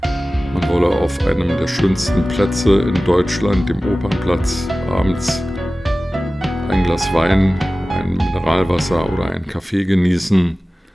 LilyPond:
<<
  \new Staff \with { instrumentName = "Upright piano" } { \time 4/4 \key fis \minor \tempo 4 = 103 eis''4 eis''8 cis''8 b'8 cis''4 d''8~ | d''4. r2 r8 | e''4 e''8 cis''8 d''8 e''8 fis''8 gis''8 | gis''8 e''8 fis''8 gis''8 gis''4. r8 | }
  \new Staff \with { instrumentName = "Clean electric guitar" } { \time 4/4 \key fis \minor <cis eis gis cis'>8. <eis gis cis'>16 <cis eis gis cis'>8 <cis eis gis cis'>8. r16 <cis eis gis cis'>8 <cis eis gis cis'>8 <b, fis b d'>16 <fis b d'>16 | <b, fis b d'>8. <fis b d'>16 <b, fis b d'>8 <b, fis b d'>8. r16 <b, fis b d'>8 <b, fis b d'>8 <e fis b e'>16 <fis b e'>16 | <e fis b e'>8. <fis b e'>16 <e fis b e'>8 <e fis b e'>8. r16 <e fis b e'>8 <e fis b e'>8 <fis, cis fis a cis' gis'>16 <fis a cis' gis'>16 | <fis, cis fis a cis' gis'>8. <fis a cis' gis'>16 <fis, cis fis a cis' gis'>8 <fis a cis' gis'>8. r16 <fis a cis' gis'>8 <fis, cis fis a cis' gis'>8 <fis a cis' gis'>16 <fis a cis' gis'>16 | }
  \new Staff \with { instrumentName = "Fingered electric bass" } { \clef bass \time 4/4 \key fis \minor cis,8 cis,8 cis,8 cis,8 cis,8 b,8 a,,8 b,,8 | b,,8 b,,8 b,,8 a,,8 b,,8 b,,8 b,,8 e,,8 | e,,8 e,,8 e,,8 e,,8 e,,8 d,8 e,,8 fis,,8 | fis,,8 fis,,8 fis,,8 e,,8 fis,,8 fis,,8 fis,,8 b,,8 | }
  \new DrumStaff \with { instrumentName = "Drums" } \drummode { \time 4/4 <cymc hho bd>8 bd8 <hho sn>4 <hho bd>4 <hho sn>8 bd8 | hho16 sn16 bd8 <hho sn>4 <hho bd>4 <hho sn>8 bd8 | hho8 bd8 <hho sn>4 <hho bd>4 <hho sn>8 bd8 | hho8 bd8 <hho sn>4 <hho bd>4 <hho sn>4 | }
>>